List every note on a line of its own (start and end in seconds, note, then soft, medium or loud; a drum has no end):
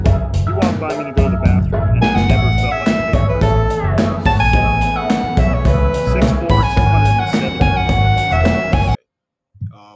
0.04 0.17 F#1 loud
0.04 0.26 G#4 medium
0.04 0.18 A#4 medium
0.04 0.18 E5 loud
0.04 kick loud
0.04 closed hi-hat medium
0.19 muted clean electric guitar stroke soft
0.33 0.45 F#1 medium
0.33 muted clean electric guitar stroke soft
0.33 closed hi-hat medium
0.47 0.60 G#4 soft
0.47 0.60 A#4 medium
0.47 0.61 E5 medium
0.61 muted clean electric guitar stroke soft
0.61 snare loud
0.61 clap medium
0.61 closed hi-hat loud
0.75 muted clean electric guitar stroke soft
0.89 1.10 G#4 medium
0.89 1.03 A#4 medium
0.89 1.02 E5 medium
0.89 closed hi-hat medium
1.03 muted clean electric guitar stroke soft
1.17 1.29 F#2 medium
1.17 1.43 G#4 medium
1.17 1.43 A#4 medium
1.17 1.44 E5 medium
1.17 kick medium
1.17 closed hi-hat medium
1.46 1.57 F#2 loud
1.46 muted clean electric guitar stroke soft
1.46 kick medium
1.46 closed hi-hat medium
1.59 1.74 F#1 medium
1.59 muted clean electric guitar stroke soft
1.73 1.85 G#1 loud
1.73 1.94 G#4 medium
1.73 1.87 A#4 medium
1.73 1.86 E5 loud
1.87 1.99 A#1 medium
1.87 muted clean electric guitar stroke medium
2.01 2.18 G#4 medium
2.01 2.15 A#4 medium
2.01 2.15 F#5 medium
2.01 2.17 G#5 loud
2.01 snare loud
2.15 2.27 F#1 medium
2.15 2.73 F#5 medium
2.15 muted clean electric guitar stroke soft
2.15 snare medium
2.29 2.64 A1 loud
2.29 6.73 E3 medium
2.29 6.73 A3 medium
2.29 6.73 B3 medium
2.29 8.95 C#4 medium
2.29 2.50 G#4 medium
2.29 2.43 C#5 medium
2.29 2.42 E5 medium
2.29 kick loud
2.29 closed hi-hat medium
2.43 muted clean electric guitar stroke soft
2.57 muted clean electric guitar stroke soft
2.57 closed hi-hat medium
2.72 2.84 G#4 medium
2.72 2.85 C#5 medium
2.72 3.16 E5 medium
2.72 2.86 E5 medium
2.86 muted clean electric guitar stroke soft
2.86 snare loud
2.86 clap medium
2.86 closed hi-hat medium
2.99 muted fingered electric bass stroke soft
2.99 muted clean electric guitar stroke soft
3.13 3.25 G#1 medium
3.13 3.35 G#4 medium
3.13 3.28 C#5 medium
3.13 3.27 C#5 medium
3.13 3.26 E5 medium
3.13 kick medium
3.13 closed hi-hat medium
3.28 3.41 B4 medium
3.28 muted clean electric guitar stroke soft
3.41 3.64 A1 medium
3.41 3.62 G#4 medium
3.41 3.94 A4 medium
3.41 3.63 C#5 medium
3.41 3.63 E5 medium
3.41 kick medium
3.41 closed hi-hat medium
3.70 muted clean electric guitar stroke soft
3.70 closed hi-hat medium
3.83 3.95 F#1 medium
3.83 3.97 G#4 soft
3.83 3.98 C#5 medium
3.83 3.98 E5 medium
3.98 4.19 G#4 medium
3.98 4.12 C#5 medium
3.98 4.11 E5 medium
3.98 snare loud
3.98 clap medium
3.98 closed hi-hat medium
4.12 muted clean electric guitar stroke soft
4.25 4.39 G#1 medium
4.25 4.42 G#4 medium
4.25 4.40 C#5 medium
4.25 4.39 F#5 medium
4.25 4.32 A5 loud
4.25 kick medium
4.25 open hi-hat medium
4.39 4.54 A#1 medium
4.39 4.98 G#5 loud
4.39 muted clean electric guitar stroke soft
4.53 4.88 A1 loud
4.53 4.74 G#4 medium
4.53 4.68 C#5 medium
4.53 4.67 E5 medium
4.53 kick loud
4.53 closed hi-hat medium
4.68 muted clean electric guitar stroke soft
4.81 muted clean electric guitar stroke soft
4.81 closed hi-hat medium
4.96 5.09 G#4 medium
4.96 5.09 C#5 medium
4.96 5.10 E5 medium
4.96 5.41 F#5 medium
5.10 muted clean electric guitar stroke soft
5.10 snare loud
5.10 clap medium
5.10 closed hi-hat medium
5.23 muted fingered electric bass stroke soft
5.23 muted clean electric guitar stroke soft
5.37 5.49 B1 medium
5.37 5.58 G#4 medium
5.37 5.51 C#5 medium
5.37 5.50 E5 medium
5.37 5.55 E5 medium
5.37 kick loud
5.37 closed hi-hat medium
5.52 5.69 C#5 medium
5.52 muted clean electric guitar stroke medium
5.65 5.88 C#2 medium
5.65 5.86 G#4 medium
5.65 6.22 B4 medium
5.65 5.86 C#5 medium
5.65 5.87 E5 medium
5.65 kick medium
5.65 closed hi-hat medium
5.93 muted clean electric guitar stroke soft
5.93 closed hi-hat medium
6.07 6.21 B1 medium
6.07 6.19 G#4 medium
6.07 6.20 C#5 medium
6.07 6.21 E5 medium
6.21 6.33 C#2 medium
6.21 6.42 G#4 medium
6.21 6.35 C#5 medium
6.21 6.34 E5 medium
6.21 snare medium
6.21 clap medium
6.21 closed hi-hat medium
6.35 muted clean electric guitar stroke medium
6.49 6.61 A1 medium
6.49 6.65 G#4 medium
6.49 6.63 C#5 medium
6.49 6.63 F#5 medium
6.49 6.65 B5 loud
6.49 kick loud
6.49 open hi-hat medium
6.63 7.21 G#5 loud
6.63 muted clean electric guitar stroke soft
6.77 7.11 G#1 loud
6.77 8.95 D#3 medium
6.77 8.95 F#3 medium
6.77 8.95 A#3 medium
6.77 6.98 A#4 medium
6.77 6.91 C#5 medium
6.77 6.90 F#5 loud
6.77 kick loud
6.77 closed hi-hat medium
6.91 muted clean electric guitar stroke soft
7.05 muted clean electric guitar stroke soft
7.05 closed hi-hat medium
7.18 7.31 A#4 medium
7.18 7.32 C#5 medium
7.18 7.32 F#5 medium
7.18 7.61 F#5 medium
7.32 muted clean electric guitar stroke soft
7.32 snare medium
7.32 clap medium
7.32 closed hi-hat medium
7.46 muted clean electric guitar stroke soft
7.46 muted fingered electric bass stroke soft
7.60 7.72 F#1 medium
7.60 7.81 A#4 medium
7.60 7.74 C#5 medium
7.60 7.73 F#5 medium
7.60 7.78 G#5 loud
7.60 kick loud
7.60 closed hi-hat medium
7.74 8.34 F#5 loud
7.74 muted clean electric guitar stroke soft
7.88 8.12 G#1 medium
7.88 8.09 A#4 medium
7.88 8.10 C#5 medium
7.88 8.10 F#5 medium
7.88 kick medium
7.88 closed hi-hat medium
8.16 muted clean electric guitar stroke soft
8.16 closed hi-hat medium
8.30 8.43 E1 medium
8.30 8.43 A#4 medium
8.30 8.43 C#5 medium
8.30 8.75 E5 loud
8.30 8.44 F#5 medium
8.44 8.65 A#4 loud
8.44 8.58 C#5 loud
8.44 8.57 F#5 loud
8.44 snare loud
8.44 clap medium
8.44 closed hi-hat medium
8.58 muted clean electric guitar stroke medium
8.72 8.84 F#1 medium
8.72 8.89 A#4 medium
8.72 8.86 C#5 medium
8.72 8.86 G#5 medium
8.72 8.89 G#5 medium
8.72 kick loud
8.72 open hi-hat medium
8.86 8.95 A1 medium
8.86 8.95 F#5 medium
8.86 muted clean electric guitar stroke medium